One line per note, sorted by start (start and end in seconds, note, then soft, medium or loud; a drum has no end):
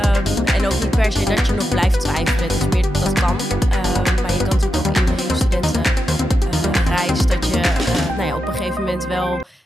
0.00 0.89 D#3 medium
0.00 0.89 G3 medium
0.00 0.89 C4 medium
0.00 0.08 C4 medium
0.00 0.90 F4 medium
0.00 kick loud
0.00 closed hi-hat medium
0.15 0.19 C5 loud
0.15 clap soft
0.15 closed hi-hat soft
0.26 0.34 G1 medium
0.26 0.30 D#4 medium
0.26 open hi-hat loud
0.37 0.45 C2 medium
0.37 0.41 A#3 medium
0.37 closed hi-hat soft
0.48 0.52 C4 loud
0.48 kick loud
0.48 clap loud
0.48 closed hi-hat medium
0.60 0.62 C4 loud
0.60 closed hi-hat soft
0.71 0.79 C2 loud
0.71 0.73 C5 medium
0.71 open hi-hat loud
0.82 0.90 C2 medium
0.82 0.84 C4 medium
0.82 closed hi-hat soft
0.93 4.48 D3 medium
0.93 4.48 G3 medium
0.93 4.48 B3 medium
0.93 0.97 B3 loud
0.93 2.70 G4 medium
0.93 kick loud
0.93 closed hi-hat medium
1.04 1.08 G4 medium
1.04 closed hi-hat medium
1.16 1.23 G1 medium
1.16 1.20 D4 medium
1.16 open hi-hat loud
1.27 1.35 G1 medium
1.27 1.31 G3 loud
1.27 closed hi-hat soft
1.38 1.42 B3 loud
1.38 kick loud
1.38 clap loud
1.38 closed hi-hat medium
1.49 1.57 G1 medium
1.49 1.52 B3 loud
1.49 closed hi-hat soft
1.60 1.63 B3 medium
1.60 open hi-hat loud
1.72 1.79 G1 medium
1.72 1.74 B3 loud
1.72 closed hi-hat soft
1.83 1.87 B3 medium
1.83 kick loud
1.83 closed hi-hat medium
1.94 1.98 B4 loud
1.94 closed hi-hat soft
2.05 2.13 G1 medium
2.05 2.09 D4 medium
2.05 open hi-hat loud
2.16 2.24 G1 medium
2.16 2.20 B3 medium
2.16 closed hi-hat medium
2.28 2.31 B3 loud
2.28 kick loud
2.28 clap loud
2.28 closed hi-hat medium
2.39 2.41 B3 loud
2.39 closed hi-hat soft
2.50 2.58 G1 loud
2.50 2.52 B4 medium
2.50 open hi-hat loud
2.61 2.69 G1 medium
2.61 2.64 B3 medium
2.61 closed hi-hat soft
2.72 2.76 B3 loud
2.72 4.50 F4 medium
2.72 kick loud
2.72 closed hi-hat medium
2.84 2.87 G4 medium
2.84 closed hi-hat medium
2.95 3.02 G1 medium
2.95 2.99 D4 medium
2.95 open hi-hat loud
3.06 3.14 G1 medium
3.06 3.10 G3 loud
3.06 closed hi-hat medium
3.17 3.21 B3 loud
3.17 kick loud
3.17 clap loud
3.17 closed hi-hat medium
3.28 3.36 G1 medium
3.28 3.31 B3 loud
3.28 closed hi-hat medium
3.39 3.42 B3 medium
3.39 open hi-hat loud
3.51 3.58 G1 medium
3.51 3.53 B3 loud
3.51 closed hi-hat medium
3.62 3.66 B3 medium
3.62 kick loud
3.62 closed hi-hat medium
3.73 3.77 B4 loud
3.73 clap soft
3.73 closed hi-hat medium
3.84 3.92 G1 medium
3.84 3.88 D4 medium
3.84 open hi-hat loud
3.95 4.03 G1 medium
3.95 3.99 B3 medium
3.95 closed hi-hat medium
4.07 4.11 B3 loud
4.07 kick loud
4.07 clap loud
4.07 closed hi-hat medium
4.18 4.20 B3 loud
4.18 closed hi-hat medium
4.29 4.37 G1 medium
4.29 4.31 B4 medium
4.29 open hi-hat loud
4.40 4.48 G1 medium
4.40 4.43 B3 medium
4.40 closed hi-hat soft
4.51 8.06 D#3 medium
4.51 8.06 G3 medium
4.51 8.06 A#3 medium
4.51 4.55 C4 loud
4.51 6.29 F4 medium
4.51 kick loud
4.51 closed hi-hat medium
4.63 4.67 G4 medium
4.63 closed hi-hat medium
4.74 4.82 D#2 medium
4.74 4.78 D#4 medium
4.74 open hi-hat loud
4.85 4.93 D#2 medium
4.85 4.89 G3 loud
4.85 closed hi-hat medium
4.96 5.00 C4 loud
4.96 kick loud
4.96 clap loud
4.96 closed hi-hat loud
5.07 5.15 D#2 medium
5.07 5.10 C4 loud
5.07 closed hi-hat medium
5.19 5.21 C4 medium
5.19 open hi-hat loud
5.30 5.37 D#2 medium
5.30 5.32 C4 loud
5.30 closed hi-hat medium
5.41 5.45 C4 medium
5.41 kick loud
5.41 closed hi-hat medium
5.52 5.56 C5 loud
5.52 closed hi-hat medium
5.63 5.71 D#2 medium
5.63 5.67 D#4 medium
5.63 open hi-hat loud
5.75 5.82 D#2 medium
5.75 5.79 A#3 medium
5.75 closed hi-hat medium
5.86 5.90 C4 loud
5.86 kick loud
5.86 clap loud
5.86 closed hi-hat medium
5.97 5.99 C4 loud
5.97 closed hi-hat medium
6.08 6.16 D#2 loud
6.08 6.11 C5 medium
6.08 open hi-hat loud
6.19 6.27 D#2 medium
6.19 6.22 C4 medium
6.19 closed hi-hat medium
6.30 6.34 C4 loud
6.30 8.08 G4 medium
6.30 kick loud
6.30 closed hi-hat loud
6.42 6.46 G4 medium
6.42 closed hi-hat medium
6.53 6.61 D#2 medium
6.53 6.57 D#4 medium
6.53 open hi-hat loud
6.64 6.72 D#2 medium
6.64 6.68 G3 loud
6.64 closed hi-hat medium
6.75 6.79 C4 loud
6.75 kick loud
6.75 clap loud
6.75 closed hi-hat loud
6.86 6.94 D#2 medium
6.86 6.89 C4 loud
6.86 closed hi-hat medium
6.98 7.00 C4 medium
6.98 open hi-hat loud
7.09 7.17 D#2 medium
7.09 7.11 C4 loud
7.09 closed hi-hat medium
7.20 7.24 C4 medium
7.20 kick loud
7.20 closed hi-hat loud
7.31 7.35 C5 loud
7.31 clap soft
7.31 closed hi-hat medium
7.42 7.50 A#1 medium
7.42 7.46 D#4 medium
7.42 open hi-hat loud
7.54 7.61 D#2 medium
7.54 7.58 A#3 medium
7.54 closed hi-hat medium
7.65 7.69 C4 loud
7.65 kick loud
7.65 snare medium
7.65 clap loud
7.65 closed hi-hat medium
7.76 7.78 C4 loud
7.76 snare medium
7.76 closed hi-hat medium
7.87 7.95 A#1 loud
7.87 7.90 C5 medium
7.87 open hi-hat loud
7.95 8.06 D#2 medium
7.95 8.01 C4 medium
7.95 snare medium
7.95 closed hi-hat medium
8.10 9.43 C2 medium
8.10 9.43 D#3 medium
8.10 9.43 G3 medium
8.10 9.43 C4 medium
8.10 9.43 G4 medium
8.10 8.17 G5 medium
8.21 8.28 C5 medium
8.32 8.39 C5 medium
8.43 8.50 D#5 medium
8.54 8.61 C5 medium
8.66 8.73 C5 medium
8.77 8.84 D#5 medium
8.88 8.95 C5 medium
8.99 9.06 C5 medium
9.10 9.17 C5 medium
9.22 9.29 G5 medium
9.33 9.40 C5 medium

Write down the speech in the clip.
Um, en ook niet per se dat je nog blijft twijfelen. Het is meer, dat kan. Um, maar je kan natuurlijk ook in je hele studentenreis... Dat je uh, nou ja, op een gegeven moment wel